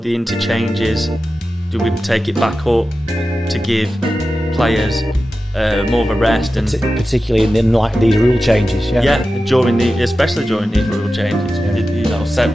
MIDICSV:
0, 0, Header, 1, 5, 480
1, 0, Start_track
1, 0, Key_signature, -2, "minor"
1, 0, Tempo, 559701
1, 251, Time_signature, 4, 2, 24, 8
1, 10747, End_track
2, 0, Start_track
2, 0, Title_t, "Tonewheel organ"
2, 0, Program_c, 0, 16
2, 241, Note_on_c, 0, 58, 47
2, 246, Note_on_c, 0, 62, 41
2, 249, Note_on_c, 0, 65, 38
2, 260, Note_on_c, 0, 69, 53
2, 989, Note_off_c, 0, 58, 0
2, 991, Note_off_c, 0, 62, 0
2, 993, Note_off_c, 0, 65, 0
2, 998, Note_off_c, 0, 69, 0
2, 2639, Note_on_c, 0, 60, 51
2, 2641, Note_on_c, 0, 62, 42
2, 2644, Note_on_c, 0, 65, 44
2, 2652, Note_on_c, 0, 68, 52
2, 3120, Note_off_c, 0, 60, 0
2, 3121, Note_off_c, 0, 62, 0
2, 3123, Note_off_c, 0, 65, 0
2, 3127, Note_off_c, 0, 68, 0
2, 3455, Note_on_c, 0, 59, 53
2, 3461, Note_on_c, 0, 63, 49
2, 3467, Note_on_c, 0, 65, 50
2, 3473, Note_on_c, 0, 70, 59
2, 4053, Note_off_c, 0, 59, 0
2, 4055, Note_off_c, 0, 63, 0
2, 4058, Note_off_c, 0, 65, 0
2, 4061, Note_off_c, 0, 70, 0
2, 4080, Note_on_c, 0, 62, 56
2, 4085, Note_on_c, 0, 63, 53
2, 4091, Note_on_c, 0, 67, 51
2, 4095, Note_on_c, 0, 70, 61
2, 4379, Note_off_c, 0, 62, 0
2, 4381, Note_off_c, 0, 63, 0
2, 4384, Note_off_c, 0, 67, 0
2, 4386, Note_off_c, 0, 70, 0
2, 4892, Note_on_c, 0, 62, 61
2, 4902, Note_on_c, 0, 63, 50
2, 4905, Note_on_c, 0, 67, 53
2, 4912, Note_on_c, 0, 70, 63
2, 5491, Note_off_c, 0, 62, 0
2, 5496, Note_off_c, 0, 63, 0
2, 5497, Note_off_c, 0, 67, 0
2, 5501, Note_off_c, 0, 70, 0
2, 5852, Note_on_c, 0, 60, 58
2, 5856, Note_on_c, 0, 63, 54
2, 5859, Note_on_c, 0, 67, 55
2, 5868, Note_on_c, 0, 69, 67
2, 5986, Note_off_c, 0, 60, 0
2, 5988, Note_off_c, 0, 63, 0
2, 5990, Note_off_c, 0, 67, 0
2, 5994, Note_off_c, 0, 69, 0
2, 6955, Note_on_c, 0, 60, 50
2, 6961, Note_on_c, 0, 63, 43
2, 6965, Note_on_c, 0, 66, 47
2, 6973, Note_on_c, 0, 70, 51
2, 7704, Note_off_c, 0, 60, 0
2, 7707, Note_off_c, 0, 63, 0
2, 7709, Note_off_c, 0, 66, 0
2, 7713, Note_off_c, 0, 70, 0
2, 7768, Note_on_c, 0, 43, 55
2, 7772, Note_on_c, 0, 58, 46
2, 7776, Note_on_c, 0, 60, 50
2, 7780, Note_on_c, 0, 65, 52
2, 7784, Note_on_c, 0, 69, 61
2, 7905, Note_off_c, 0, 43, 0
2, 7907, Note_off_c, 0, 58, 0
2, 7909, Note_off_c, 0, 60, 0
2, 7911, Note_off_c, 0, 65, 0
2, 7913, Note_off_c, 0, 69, 0
2, 7931, Note_on_c, 0, 67, 88
2, 8705, Note_off_c, 0, 67, 0
2, 8751, Note_on_c, 0, 65, 80
2, 8882, Note_off_c, 0, 65, 0
2, 8907, Note_on_c, 0, 65, 77
2, 9052, Note_off_c, 0, 65, 0
2, 9227, Note_on_c, 0, 60, 76
2, 9717, Note_off_c, 0, 60, 0
2, 9717, Note_on_c, 0, 62, 77
2, 9779, Note_off_c, 0, 62, 0
2, 9861, Note_on_c, 0, 62, 73
2, 10747, Note_off_c, 0, 62, 0
2, 10747, End_track
3, 0, Start_track
3, 0, Title_t, "Hollow-body jazz guitar"
3, 0, Program_c, 1, 26
3, 1536, Note_on_c, 1, 55, 49
3, 1539, Note_on_c, 1, 58, 52
3, 1542, Note_on_c, 1, 65, 52
3, 1546, Note_on_c, 1, 69, 50
3, 1671, Note_off_c, 1, 55, 0
3, 1672, Note_off_c, 1, 58, 0
3, 1674, Note_off_c, 1, 65, 0
3, 1676, Note_off_c, 1, 69, 0
3, 2020, Note_on_c, 1, 50, 41
3, 2024, Note_on_c, 1, 60, 48
3, 2029, Note_on_c, 1, 65, 48
3, 2032, Note_on_c, 1, 68, 50
3, 2152, Note_off_c, 1, 50, 0
3, 2154, Note_off_c, 1, 60, 0
3, 2156, Note_off_c, 1, 65, 0
3, 2158, Note_off_c, 1, 68, 0
3, 3450, Note_on_c, 1, 53, 49
3, 3454, Note_on_c, 1, 59, 56
3, 3460, Note_on_c, 1, 63, 60
3, 3585, Note_off_c, 1, 53, 0
3, 3588, Note_off_c, 1, 59, 0
3, 3590, Note_off_c, 1, 63, 0
3, 3929, Note_on_c, 1, 51, 50
3, 3935, Note_on_c, 1, 58, 57
3, 3938, Note_on_c, 1, 62, 58
3, 4065, Note_off_c, 1, 51, 0
3, 4067, Note_off_c, 1, 58, 0
3, 4069, Note_off_c, 1, 62, 0
3, 5375, Note_on_c, 1, 51, 41
3, 5380, Note_on_c, 1, 58, 48
3, 5382, Note_on_c, 1, 62, 46
3, 5507, Note_off_c, 1, 51, 0
3, 5510, Note_off_c, 1, 58, 0
3, 5511, Note_off_c, 1, 62, 0
3, 5849, Note_on_c, 1, 55, 64
3, 5854, Note_on_c, 1, 60, 55
3, 5857, Note_on_c, 1, 63, 60
3, 5984, Note_off_c, 1, 55, 0
3, 5987, Note_off_c, 1, 60, 0
3, 5989, Note_off_c, 1, 63, 0
3, 6809, Note_on_c, 1, 54, 44
3, 6816, Note_on_c, 1, 58, 54
3, 6821, Note_on_c, 1, 60, 58
3, 6945, Note_off_c, 1, 54, 0
3, 6948, Note_off_c, 1, 58, 0
3, 6951, Note_off_c, 1, 60, 0
3, 8252, Note_on_c, 1, 53, 58
3, 8257, Note_on_c, 1, 58, 60
3, 8259, Note_on_c, 1, 60, 58
3, 8387, Note_off_c, 1, 53, 0
3, 8390, Note_off_c, 1, 58, 0
3, 8391, Note_off_c, 1, 60, 0
3, 9705, Note_on_c, 1, 50, 56
3, 9707, Note_on_c, 1, 56, 55
3, 9713, Note_on_c, 1, 60, 57
3, 9714, Note_on_c, 1, 65, 68
3, 10302, Note_off_c, 1, 50, 0
3, 10303, Note_off_c, 1, 56, 0
3, 10305, Note_off_c, 1, 60, 0
3, 10306, Note_off_c, 1, 65, 0
3, 10664, Note_on_c, 1, 53, 56
3, 10669, Note_on_c, 1, 59, 71
3, 10675, Note_on_c, 1, 63, 62
3, 10747, Note_off_c, 1, 53, 0
3, 10747, Note_off_c, 1, 59, 0
3, 10747, Note_off_c, 1, 63, 0
3, 10747, End_track
4, 0, Start_track
4, 0, Title_t, "Tonewheel organ"
4, 0, Program_c, 2, 16
4, 247, Note_on_c, 2, 43, 62
4, 713, Note_off_c, 2, 43, 0
4, 723, Note_on_c, 2, 39, 70
4, 1191, Note_off_c, 2, 39, 0
4, 1212, Note_on_c, 2, 41, 63
4, 1674, Note_off_c, 2, 41, 0
4, 1679, Note_on_c, 2, 43, 74
4, 2147, Note_off_c, 2, 43, 0
4, 2162, Note_on_c, 2, 38, 66
4, 2628, Note_off_c, 2, 38, 0
4, 2644, Note_on_c, 2, 41, 77
4, 3108, Note_off_c, 2, 41, 0
4, 3124, Note_on_c, 2, 43, 67
4, 3588, Note_off_c, 2, 43, 0
4, 3597, Note_on_c, 2, 39, 75
4, 4065, Note_off_c, 2, 39, 0
4, 4075, Note_on_c, 2, 36, 65
4, 4543, Note_off_c, 2, 36, 0
4, 4558, Note_on_c, 2, 31, 75
4, 5025, Note_off_c, 2, 31, 0
4, 5038, Note_on_c, 2, 34, 69
4, 5505, Note_off_c, 2, 34, 0
4, 5512, Note_on_c, 2, 36, 76
4, 5982, Note_off_c, 2, 36, 0
4, 5993, Note_on_c, 2, 33, 67
4, 6463, Note_off_c, 2, 33, 0
4, 6478, Note_on_c, 2, 31, 73
4, 6946, Note_off_c, 2, 31, 0
4, 6954, Note_on_c, 2, 32, 64
4, 7424, Note_off_c, 2, 32, 0
4, 7440, Note_on_c, 2, 34, 74
4, 7907, Note_off_c, 2, 34, 0
4, 7919, Note_on_c, 2, 43, 69
4, 8387, Note_off_c, 2, 43, 0
4, 8402, Note_on_c, 2, 41, 78
4, 8869, Note_off_c, 2, 41, 0
4, 8879, Note_on_c, 2, 45, 70
4, 9348, Note_off_c, 2, 45, 0
4, 9362, Note_on_c, 2, 43, 82
4, 9830, Note_off_c, 2, 43, 0
4, 9847, Note_on_c, 2, 41, 73
4, 10313, Note_off_c, 2, 41, 0
4, 10326, Note_on_c, 2, 39, 86
4, 10747, Note_off_c, 2, 39, 0
4, 10747, End_track
5, 0, Start_track
5, 0, Title_t, "Drums"
5, 248, Note_on_c, 9, 51, 46
5, 333, Note_off_c, 9, 51, 0
5, 580, Note_on_c, 9, 51, 35
5, 665, Note_off_c, 9, 51, 0
5, 728, Note_on_c, 9, 44, 51
5, 728, Note_on_c, 9, 51, 47
5, 813, Note_off_c, 9, 44, 0
5, 813, Note_off_c, 9, 51, 0
5, 1058, Note_on_c, 9, 51, 37
5, 1144, Note_off_c, 9, 51, 0
5, 1208, Note_on_c, 9, 51, 48
5, 1294, Note_off_c, 9, 51, 0
5, 1538, Note_on_c, 9, 51, 34
5, 1624, Note_off_c, 9, 51, 0
5, 1688, Note_on_c, 9, 44, 41
5, 1688, Note_on_c, 9, 51, 53
5, 1773, Note_off_c, 9, 44, 0
5, 1773, Note_off_c, 9, 51, 0
5, 2017, Note_on_c, 9, 51, 36
5, 2021, Note_on_c, 9, 38, 41
5, 2103, Note_off_c, 9, 51, 0
5, 2107, Note_off_c, 9, 38, 0
5, 2165, Note_on_c, 9, 51, 43
5, 2251, Note_off_c, 9, 51, 0
5, 2496, Note_on_c, 9, 51, 38
5, 2582, Note_off_c, 9, 51, 0
5, 2643, Note_on_c, 9, 44, 51
5, 2643, Note_on_c, 9, 51, 52
5, 2729, Note_off_c, 9, 44, 0
5, 2729, Note_off_c, 9, 51, 0
5, 2974, Note_on_c, 9, 51, 36
5, 3060, Note_off_c, 9, 51, 0
5, 3121, Note_on_c, 9, 51, 45
5, 3206, Note_off_c, 9, 51, 0
5, 3286, Note_on_c, 9, 38, 23
5, 3372, Note_off_c, 9, 38, 0
5, 3446, Note_on_c, 9, 38, 30
5, 3450, Note_on_c, 9, 51, 36
5, 3532, Note_off_c, 9, 38, 0
5, 3536, Note_off_c, 9, 51, 0
5, 3601, Note_on_c, 9, 44, 52
5, 3601, Note_on_c, 9, 51, 54
5, 3687, Note_off_c, 9, 44, 0
5, 3687, Note_off_c, 9, 51, 0
5, 3933, Note_on_c, 9, 51, 34
5, 4019, Note_off_c, 9, 51, 0
5, 4083, Note_on_c, 9, 51, 42
5, 4087, Note_on_c, 9, 38, 29
5, 4168, Note_off_c, 9, 51, 0
5, 4173, Note_off_c, 9, 38, 0
5, 4414, Note_on_c, 9, 51, 39
5, 4416, Note_on_c, 9, 36, 46
5, 4499, Note_off_c, 9, 51, 0
5, 4502, Note_off_c, 9, 36, 0
5, 4563, Note_on_c, 9, 44, 45
5, 4563, Note_on_c, 9, 51, 54
5, 4648, Note_off_c, 9, 44, 0
5, 4648, Note_off_c, 9, 51, 0
5, 4891, Note_on_c, 9, 51, 35
5, 4976, Note_off_c, 9, 51, 0
5, 5038, Note_on_c, 9, 51, 44
5, 5124, Note_off_c, 9, 51, 0
5, 5368, Note_on_c, 9, 51, 36
5, 5453, Note_off_c, 9, 51, 0
5, 5515, Note_on_c, 9, 44, 50
5, 5515, Note_on_c, 9, 51, 55
5, 5601, Note_off_c, 9, 44, 0
5, 5601, Note_off_c, 9, 51, 0
5, 5848, Note_on_c, 9, 51, 36
5, 5934, Note_off_c, 9, 51, 0
5, 5994, Note_on_c, 9, 51, 40
5, 6080, Note_off_c, 9, 51, 0
5, 6326, Note_on_c, 9, 51, 40
5, 6331, Note_on_c, 9, 38, 47
5, 6412, Note_off_c, 9, 51, 0
5, 6416, Note_off_c, 9, 38, 0
5, 6476, Note_on_c, 9, 44, 44
5, 6476, Note_on_c, 9, 51, 51
5, 6562, Note_off_c, 9, 44, 0
5, 6562, Note_off_c, 9, 51, 0
5, 6804, Note_on_c, 9, 51, 37
5, 6890, Note_off_c, 9, 51, 0
5, 6955, Note_on_c, 9, 51, 45
5, 7041, Note_off_c, 9, 51, 0
5, 7286, Note_on_c, 9, 51, 35
5, 7290, Note_on_c, 9, 38, 29
5, 7372, Note_off_c, 9, 51, 0
5, 7376, Note_off_c, 9, 38, 0
5, 7438, Note_on_c, 9, 44, 57
5, 7438, Note_on_c, 9, 51, 57
5, 7524, Note_off_c, 9, 44, 0
5, 7524, Note_off_c, 9, 51, 0
5, 7771, Note_on_c, 9, 51, 35
5, 7775, Note_on_c, 9, 38, 34
5, 7857, Note_off_c, 9, 51, 0
5, 7861, Note_off_c, 9, 38, 0
5, 7922, Note_on_c, 9, 51, 43
5, 8008, Note_off_c, 9, 51, 0
5, 8251, Note_on_c, 9, 51, 43
5, 8337, Note_off_c, 9, 51, 0
5, 8403, Note_on_c, 9, 44, 53
5, 8403, Note_on_c, 9, 51, 60
5, 8407, Note_on_c, 9, 38, 55
5, 8489, Note_off_c, 9, 44, 0
5, 8489, Note_off_c, 9, 51, 0
5, 8493, Note_off_c, 9, 38, 0
5, 8734, Note_on_c, 9, 51, 39
5, 8820, Note_off_c, 9, 51, 0
5, 8885, Note_on_c, 9, 51, 61
5, 8971, Note_off_c, 9, 51, 0
5, 9216, Note_on_c, 9, 51, 64
5, 9220, Note_on_c, 9, 36, 72
5, 9302, Note_off_c, 9, 51, 0
5, 9306, Note_off_c, 9, 36, 0
5, 9363, Note_on_c, 9, 44, 57
5, 9449, Note_off_c, 9, 44, 0
5, 9698, Note_on_c, 9, 51, 37
5, 9784, Note_off_c, 9, 51, 0
5, 9849, Note_on_c, 9, 51, 45
5, 9935, Note_off_c, 9, 51, 0
5, 10181, Note_on_c, 9, 51, 42
5, 10267, Note_off_c, 9, 51, 0
5, 10328, Note_on_c, 9, 44, 52
5, 10328, Note_on_c, 9, 51, 57
5, 10332, Note_on_c, 9, 38, 56
5, 10414, Note_off_c, 9, 44, 0
5, 10414, Note_off_c, 9, 51, 0
5, 10418, Note_off_c, 9, 38, 0
5, 10656, Note_on_c, 9, 51, 41
5, 10742, Note_off_c, 9, 51, 0
5, 10747, End_track
0, 0, End_of_file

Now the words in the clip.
the interchanges. Do we take it back up to give players uh, more of a rest and particularly in, the, in like these rule changes. Yeah. yeah, during the especially during these rule changes, Yeah. you know, set